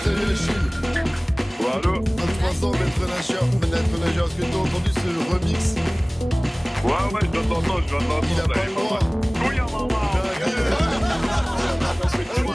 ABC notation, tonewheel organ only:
X:1
M:4/4
L:1/16
Q:1/4=134
K:Em
V:1 name="Tonewheel organ" clef=bass
E, A,2 E, G, z2 B, E D, z4 B, G, | E, A,2 E, G, z2 B, E D, z4 B, G, | E, A,2 E, G, z2 B, E D, z4 B, G, | E, A,2 E, G, z2 B, E D, z4 B, G, |
E, A,2 E, G, z2 B, E D, z4 B, G, | E, A,2 E, G, z2 B, E D, z4 B, G, | E, A,2 E, G, z2 B, E D, z4 B, G, |]